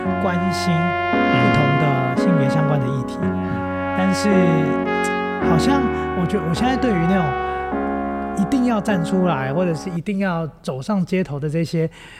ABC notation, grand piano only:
X:1
M:3/4
L:1/8
Q:1/4=54
K:C#mix
V:1 name="Grand piano"
F,,2 [G,B,C]2 [G,B,C]2 | F,,2 [F,A,C]2 [D,,F,A,C]2 | C,,2 [G,C]2 [G,C]2 |]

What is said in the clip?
关心不同的性别相关的议题。嗯，但是好像我觉得我现在对于那种一定要站出来，或者是一定要走上街头的这些